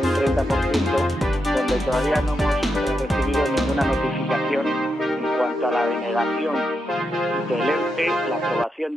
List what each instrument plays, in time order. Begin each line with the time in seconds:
Already playing: string machine C3 D#3 F3 G#3 D#4
0.03 analog synth bass F2, analog polysynth F4 G#4 C5, open hi-hat
0.15 closed hi-hat
0.27 analog synth bass F2, kick, closed hi-hat
0.39 closed hi-hat
0.50 analog synth bass F2, analog polysynth F4 G#4 C5, kick, closed hi-hat
0.62 closed hi-hat
0.74 analog synth bass F2, snare, closed hi-hat
0.86 analog polysynth F4 G#4 C5, closed hi-hat
0.97 analog synth bass F2, closed hi-hat
1.10 closed hi-hat
1.21 analog synth bass G1, string machine D3 G3 B3, analog polysynth D4 G4 B4, kick, closed hi-hat
1.33 closed hi-hat
1.45 analog polysynth D4 G4 D5, closed hi-hat
1.57 closed hi-hat
1.68 analog synth bass G1, snare, closed hi-hat
1.80 closed hi-hat
1.92 analog synth bass G1, analog polysynth D4 G4 B4, open hi-hat
2.04 closed hi-hat
2.15 analog synth bass G1, kick, closed hi-hat
2.28 closed hi-hat
2.39 analog synth bass G1, analog polysynth D4 G4 D5, kick, closed hi-hat
2.51 closed hi-hat
2.63 analog synth bass G1, snare, closed hi-hat
2.75 analog polysynth D4 G4 B4, closed hi-hat
2.87 analog synth bass G1, closed hi-hat
2.98 closed hi-hat
3.10 analog synth bass C2, string machine C3 D#3 G3 A#3 D#4, analog polysynth D#4 G4 C5, kick, closed hi-hat
3.22 closed hi-hat
3.34 analog polysynth D#4 G4 C5, closed hi-hat
3.46 closed hi-hat
3.57 analog synth bass C2, snare, closed hi-hat
3.69 closed hi-hat
3.81 analog synth bass C2, analog polysynth D#4 G4 C5, kick, closed hi-hat
3.93 closed hi-hat
4.28 analog polysynth D#4 G4 C5
4.64 analog polysynth D#4 G4 C5
4.99 string machine G3 A#3 D#4, analog polysynth D#4 G4 A#4
5.23 analog polysynth D#4 G4 A#4
5.70 analog polysynth D#4 G4 A#4
6.17 analog polysynth D#4 G4 A#4
6.53 analog polysynth D#4 G4 A#4
6.88 string machine C3 D#3 F3 G#3 D#4, analog polysynth F4 G#4 C5
7.12 analog polysynth F4 G#4 C5
7.59 analog polysynth F4 G#4 C5
8.06 analog polysynth F4 G#4 C5
8.42 analog polysynth F4 G#4 C5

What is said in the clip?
de un 30%, donde todavía no hemos eh, recibido ninguna notificación en cuanto a la denegación del ERTE, la aprobación